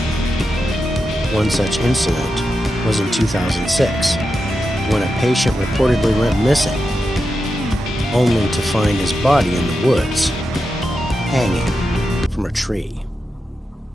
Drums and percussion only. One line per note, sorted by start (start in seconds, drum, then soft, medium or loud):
0.11 closed hi-hat medium
0.25 closed hi-hat soft
0.40 kick medium
0.40 snare loud
0.40 closed hi-hat loud
0.54 closed hi-hat soft
0.68 closed hi-hat medium
0.82 closed hi-hat soft
0.96 kick loud
0.96 closed hi-hat loud
1.11 closed hi-hat soft
1.24 kick medium
1.24 closed hi-hat medium
1.41 snare soft
1.53 snare loud
1.53 closed hi-hat loud
1.81 closed hi-hat medium
2.09 kick loud
2.09 closed hi-hat loud
2.23 closed hi-hat medium
2.38 closed hi-hat medium
2.52 closed hi-hat medium
2.65 kick medium
2.65 snare loud
2.65 closed hi-hat loud
2.92 closed hi-hat medium
3.06 closed hi-hat soft
3.20 kick loud
3.20 closed hi-hat loud
3.49 kick medium
3.49 closed hi-hat medium
3.63 closed hi-hat medium
3.79 snare medium
4.05 mid tom loud
4.20 floor tom loud
4.34 kick loud
4.34 closed hi-hat loud
4.34 crash loud
4.48 closed hi-hat medium
4.62 closed hi-hat medium
4.77 closed hi-hat medium
4.91 kick medium
4.91 snare loud
4.91 closed hi-hat loud
5.05 closed hi-hat medium
5.19 closed hi-hat medium
5.34 closed hi-hat soft
5.48 kick loud
5.48 closed hi-hat loud
5.63 closed hi-hat medium
5.76 kick medium
5.76 closed hi-hat medium
5.91 snare soft
6.03 snare loud
6.03 closed hi-hat loud
6.32 kick loud
6.32 closed hi-hat medium
6.60 closed hi-hat loud
6.75 closed hi-hat soft
6.88 closed hi-hat medium
7.02 closed hi-hat soft
7.16 kick medium
7.16 snare loud
7.16 closed hi-hat loud
7.44 closed hi-hat medium
7.58 closed hi-hat soft
7.71 kick loud
7.71 closed hi-hat loud
7.99 kick medium
7.99 closed hi-hat medium
8.13 snare soft
8.13 closed hi-hat medium
8.26 snare loud
8.26 closed hi-hat loud
8.55 closed hi-hat medium
8.84 kick loud
8.84 crash loud
8.98 closed hi-hat medium
9.13 closed hi-hat medium
9.27 closed hi-hat medium
9.41 kick medium
9.41 snare loud
9.41 closed hi-hat loud
9.55 closed hi-hat medium
9.69 closed hi-hat medium
9.84 closed hi-hat medium
9.97 kick loud
9.97 closed hi-hat loud
10.12 closed hi-hat medium
10.26 kick medium
10.26 closed hi-hat medium
10.42 snare soft
10.55 snare loud
10.55 closed hi-hat loud
10.82 closed hi-hat medium
11.10 kick loud
11.10 closed hi-hat loud
11.26 closed hi-hat medium
11.40 closed hi-hat medium
11.54 closed hi-hat soft
11.67 kick medium
11.67 snare loud
11.67 closed hi-hat loud
11.96 closed hi-hat medium
12.10 closed hi-hat soft